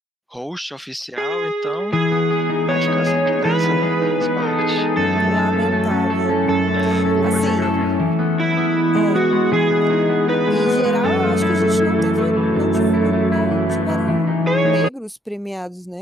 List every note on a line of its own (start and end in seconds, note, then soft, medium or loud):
1.18 1.92 G#4 medium
1.93 3.44 E3 medium
1.93 4.94 E3 medium
1.93 4.94 G#3 medium
1.93 4.94 B3 medium
1.93 4.94 D#4 medium
1.93 2.71 G#4 medium
1.93 4.94 G#4 medium
2.11 2.67 B3 soft
2.31 3.05 G#4 medium
2.49 2.86 D#4 soft
2.68 3.62 B3 soft
2.68 3.44 C#5 medium
2.87 3.25 D#4 soft
3.07 3.81 G#4 medium
3.26 4.00 D#4 soft
3.45 6.51 E3 medium
3.45 4.49 B4 medium
3.64 4.20 B3 soft
3.83 4.57 G#4 medium
4.02 4.39 D#4 soft
4.21 5.04 B3 soft
4.40 4.77 D#4 soft
4.49 4.96 A4 medium
4.59 5.04 G#4 medium
4.78 5.04 D#4 soft
4.95 6.47 F#2 medium
4.95 7.97 F#3 medium
4.95 7.97 A3 medium
4.95 7.97 C#4 medium
4.95 7.97 E4 medium
4.95 7.97 A4 medium
4.95 6.48 A4 medium
5.16 5.71 A3 soft
5.34 6.09 A4 medium
5.53 5.90 C#4 medium
5.72 6.66 A3 medium
5.91 6.28 C#4 medium
6.10 6.85 A4 medium
6.29 7.04 C#4 soft
6.48 8.08 F#2 medium
6.48 7.59 A4 medium
6.67 7.23 A3 soft
6.86 7.61 A4 medium
7.05 7.42 C#4 soft
7.24 8.08 A3 medium
7.43 7.80 C#4 soft
7.62 8.08 A4 medium
7.81 8.08 C#4 medium
8.00 9.51 E3 medium
8.00 11.01 E3 medium
8.00 11.01 G#3 medium
8.00 11.01 B3 medium
8.00 11.01 G#4 medium
8.00 11.01 D#5 medium
8.19 8.56 B3 medium
8.40 9.15 E4 medium
8.57 9.13 B3 medium
8.95 9.32 G#3 soft
9.14 9.70 B3 medium
9.14 9.53 F#4 medium
9.33 10.46 G#3 soft
9.52 11.99 E3 medium
9.52 10.29 G#4 medium
9.71 10.08 B3 medium
9.90 10.27 D#4 medium
10.09 10.65 B3 soft
10.28 11.12 D#4 medium
10.28 11.07 B4 medium
10.47 10.84 G#3 soft
10.66 11.12 B3 medium
10.85 11.12 G#3 medium
11.04 12.54 F#2 medium
11.04 14.05 C#3 medium
11.04 14.05 F#3 medium
11.04 14.05 A3 medium
11.04 14.05 E4 medium
11.04 14.05 F#4 medium
11.04 13.28 A4 medium
11.23 11.59 A3 medium
11.42 11.79 E4 medium
11.61 12.16 A3 medium
11.80 12.93 E4 medium
11.99 12.36 E3 medium
12.18 12.73 A3 medium
12.37 13.50 E3 soft
12.56 14.15 F#2 medium
12.75 13.12 A3 medium
12.94 13.32 E4 medium
13.13 13.69 A3 medium
13.32 14.27 E4 medium
13.51 13.89 E3 medium
13.70 14.15 A3 soft
13.89 14.08 E3 medium
14.08 14.89 B2 medium
14.08 14.89 E3 medium
14.08 14.89 G#3 medium
14.08 14.89 D#4 medium
14.08 14.89 G#4 medium
14.27 14.64 D#4 medium
14.46 14.83 G#4 medium
14.46 14.89 C#5 medium
14.65 14.89 D#4 medium
14.84 14.89 G#4 medium